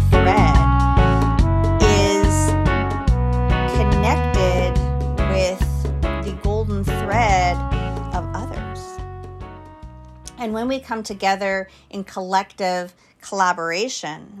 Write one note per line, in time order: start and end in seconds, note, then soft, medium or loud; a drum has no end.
0.00 0.29 F#1 loud
0.12 0.30 C#3 medium
0.12 0.28 F#3 medium
0.12 0.28 A3 medium
0.12 1.42 C#4 loud
0.12 0.28 C#4 medium
0.12 0.31 F#4 medium
0.12 0.29 F#4 medium
0.12 0.31 A4 medium
0.12 0.32 C#5 medium
0.12 0.32 F#5 medium
0.12 kick medium
0.12 closed hi-hat medium
0.12 high bongo medium
0.37 0.53 A1 medium
0.37 0.50 A2 medium
0.37 closed hi-hat medium
0.37 high bongo medium
0.55 0.91 B1 medium
0.55 0.73 C#3 medium
0.55 kick loud
0.55 cross-stick loud
0.55 closed hi-hat loud
0.80 closed hi-hat medium
0.96 1.34 A1 medium
0.96 1.15 C#3 medium
0.96 1.12 F#3 medium
0.96 1.12 A3 medium
0.96 1.13 C#4 medium
0.96 1.15 F#4 medium
0.96 1.13 F#4 medium
0.96 1.16 A4 medium
0.96 1.16 C#5 medium
0.96 1.16 F#5 medium
0.96 kick medium
0.96 open hi-hat medium
1.22 muted clean electric guitar stroke soft
1.22 closed hi-hat soft
1.22 high bongo medium
1.39 1.76 F#1 loud
1.39 1.57 B2 medium
1.39 1.85 E4 loud
1.39 kick loud
1.39 closed hi-hat loud
1.64 closed hi-hat medium
1.64 high bongo medium
1.81 2.03 F#1 medium
1.81 1.99 A2 medium
1.81 1.96 F#3 medium
1.81 1.97 A3 medium
1.81 1.97 C#4 loud
1.81 2.69 D#4 loud
1.81 2.00 F#4 medium
1.81 1.97 F#4 medium
1.81 2.00 A4 medium
1.81 2.00 C#5 medium
1.81 2.00 F#5 loud
1.81 kick medium
1.81 open hi-hat soft
2.06 closed hi-hat medium
2.24 2.97 F#1 medium
2.24 kick loud
2.24 cross-stick loud
2.24 closed hi-hat medium
2.48 2.55 C#5 soft
2.48 2.55 F#5 soft
2.48 closed hi-hat soft
2.48 high bongo medium
2.65 2.81 F#3 medium
2.65 2.81 A3 medium
2.65 2.81 C#4 medium
2.65 3.11 C#4 medium
2.65 2.84 F#4 medium
2.65 2.81 F#4 medium
2.65 2.85 A4 medium
2.65 2.85 C#5 medium
2.65 2.85 F#5 loud
2.65 kick medium
2.65 closed hi-hat medium
2.65 low bongo medium
2.90 closed hi-hat soft
2.90 high bongo medium
3.08 3.66 B1 loud
3.08 6.04 B3 loud
3.08 kick loud
3.08 closed hi-hat medium
3.33 closed hi-hat medium
3.50 3.68 D#3 medium
3.50 3.65 F#3 medium
3.50 3.65 B3 medium
3.50 3.66 D#4 medium
3.50 3.69 F#4 loud
3.50 3.66 F#4 loud
3.50 3.69 B4 medium
3.50 3.69 D#5 medium
3.50 3.69 F#5 loud
3.50 kick medium
3.50 closed hi-hat medium
3.50 high bongo medium
3.74 3.90 C#2 medium
3.74 3.87 B2 medium
3.74 closed hi-hat medium
3.74 high bongo medium
3.92 4.29 D#2 loud
3.92 4.10 C#3 medium
3.92 kick loud
3.92 cross-stick loud
3.92 closed hi-hat loud
4.16 closed hi-hat medium
4.34 4.71 B1 loud
4.34 4.52 C#3 medium
4.34 4.49 F#3 medium
4.34 4.50 B3 medium
4.34 4.50 D#4 medium
4.34 4.53 F#4 medium
4.34 4.50 F#4 medium
4.34 4.53 B4 medium
4.34 4.53 D#5 medium
4.34 4.54 F#5 medium
4.34 kick medium
4.34 open hi-hat medium
4.58 muted clean electric guitar stroke medium
4.58 closed hi-hat soft
4.58 high bongo medium
4.76 5.13 C#2 loud
4.76 4.94 B2 medium
4.76 kick loud
4.76 closed hi-hat medium
5.01 closed hi-hat medium
5.01 high bongo medium
5.18 5.40 C#2 medium
5.18 5.36 G#2 medium
5.18 5.33 G#3 medium
5.18 5.34 C#4 loud
5.18 5.37 E4 loud
5.18 5.34 E4 loud
5.18 5.37 G#4 medium
5.18 5.35 G#4 loud
5.18 5.38 C#5 medium
5.18 5.38 E5 loud
5.18 kick loud
5.18 closed hi-hat medium
5.43 closed hi-hat medium
5.61 6.34 C#2 medium
5.61 kick loud
5.61 cross-stick loud
5.61 closed hi-hat medium
5.85 5.93 C#5 soft
5.85 5.93 E5 soft
5.85 closed hi-hat soft
5.85 high bongo medium
6.03 6.18 G#3 medium
6.03 6.19 C#4 medium
6.03 6.22 E4 medium
6.03 6.19 E4 medium
6.03 6.22 G#4 medium
6.03 6.19 G#4 medium
6.03 6.22 C#5 medium
6.03 6.22 E5 loud
6.03 kick medium
6.03 closed hi-hat medium
6.03 low bongo medium
6.27 closed hi-hat medium
6.27 high bongo medium
6.44 7.03 F#1 loud
6.44 kick loud
6.44 closed hi-hat medium
6.70 closed hi-hat medium
6.87 7.05 C#3 medium
6.87 7.03 F#3 medium
6.87 7.03 A3 medium
6.87 8.17 C#4 loud
6.87 7.03 C#4 medium
6.87 7.06 F#4 medium
6.87 7.04 F#4 medium
6.87 7.06 A4 medium
6.87 7.06 C#5 medium
6.87 7.07 F#5 medium
6.87 kick medium
6.87 closed hi-hat medium
6.87 high bongo medium
7.12 7.28 A1 medium
7.12 7.25 A2 medium
7.12 closed hi-hat medium
7.12 high bongo medium
7.29 7.66 B1 medium
7.29 7.48 C#3 medium
7.29 kick loud
7.29 cross-stick loud
7.29 closed hi-hat loud
7.54 closed hi-hat medium
7.71 8.09 A1 medium
7.71 7.90 C#3 medium
7.71 7.87 F#3 medium
7.71 7.87 A3 medium
7.71 7.87 C#4 medium
7.71 7.90 F#4 medium
7.71 7.88 F#4 medium
7.71 7.91 A4 medium
7.71 7.91 C#5 medium
7.71 7.91 F#5 medium
7.71 kick medium
7.71 cross-stick medium
7.71 open hi-hat medium
7.96 muted clean electric guitar stroke medium
7.96 closed hi-hat medium
7.96 high bongo medium
8.13 8.51 F#1 loud
8.13 8.32 B2 medium
8.13 8.59 E4 medium
8.13 kick loud
8.13 closed hi-hat medium
8.39 closed hi-hat medium
8.39 high bongo medium
8.55 8.78 F#1 medium
8.55 8.74 A2 medium
8.55 8.71 F#3 medium
8.55 8.71 A3 medium
8.55 8.72 C#4 medium
8.55 8.75 F#4 medium
8.55 9.41 F#4 loud
8.55 8.72 F#4 medium
8.55 8.75 A4 medium
8.55 8.75 C#5 medium
8.55 8.75 F#5 loud
8.55 kick medium
8.55 closed hi-hat medium
8.81 closed hi-hat medium
8.98 9.72 F#1 loud
8.98 kick loud
8.98 cross-stick loud
8.98 closed hi-hat medium
9.23 9.30 C#5 soft
9.23 9.30 F#5 soft
9.23 closed hi-hat soft
9.23 high bongo medium
9.40 9.56 F#3 medium
9.40 9.56 A3 medium
9.40 9.56 C#4 medium
9.40 10.22 D#4 loud
9.40 9.59 F#4 medium
9.40 9.57 F#4 medium
9.40 9.60 A4 medium
9.40 9.60 C#5 medium
9.40 9.60 F#5 loud
9.40 kick medium
9.40 closed hi-hat medium
9.40 low bongo medium
9.65 closed hi-hat soft
9.65 high bongo medium
9.83 10.41 B1 loud
9.83 kick loud
9.83 closed hi-hat medium
10.08 closed hi-hat medium
10.24 10.43 D#3 medium
10.24 10.40 F#3 medium
10.24 10.40 B3 medium
10.24 10.41 D#4 medium
10.24 10.82 D#4 medium
10.24 10.44 F#4 medium
10.24 10.41 F#4 medium
10.24 10.44 B4 medium
10.24 10.44 D#5 medium
10.24 10.44 F#5 loud
10.24 kick medium
10.24 closed hi-hat medium
10.24 high bongo medium
10.50 10.66 C#2 medium
10.50 10.63 B2 medium
10.50 closed hi-hat soft
10.50 high bongo medium
10.67 11.04 D#2 medium
10.67 10.85 D#3 medium
10.67 kick loud
10.67 cross-stick loud
10.67 closed hi-hat loud
10.93 closed hi-hat medium
11.09 11.46 B1 medium
11.09 11.27 B2 medium
11.09 11.25 F#3 medium
11.09 11.25 B3 medium
11.09 11.25 D#4 medium
11.09 12.33 E4 medium
11.09 11.28 F#4 medium
11.09 11.25 F#4 medium
11.09 11.28 B4 medium
11.09 11.29 D#5 medium
11.09 11.29 F#5 medium
11.09 kick loud
11.09 cross-stick medium
11.09 open hi-hat medium
11.09 low bongo medium
11.34 muted clean electric guitar stroke soft
11.34 closed hi-hat soft
11.34 high bongo medium
11.52 11.89 C#2 loud
11.52 11.70 C#3 medium
11.52 kick loud
11.76 high bongo medium
11.93 12.16 C#2 loud
11.93 12.12 C#3 medium
11.93 12.09 G#3 medium
11.93 12.09 C#4 medium
11.93 12.13 E4 medium
11.93 12.09 E4 medium
11.93 12.13 G#4 medium
11.93 12.10 G#4 medium
11.93 12.13 C#5 medium
11.93 12.13 E5 medium
12.36 13.10 C#2 medium
12.36 kick loud
12.60 12.68 C#5 soft
12.60 12.68 E5 soft
12.60 high bongo medium
12.78 12.93 G#3 medium
12.78 12.94 C#4 medium
12.78 12.97 E4 medium
12.78 12.94 E4 medium
12.78 12.97 G#4 medium
12.78 12.94 G#4 medium
12.78 12.98 C#5 medium
12.78 12.98 E5 loud
12.78 low bongo medium
13.03 snare medium
13.03 high bongo medium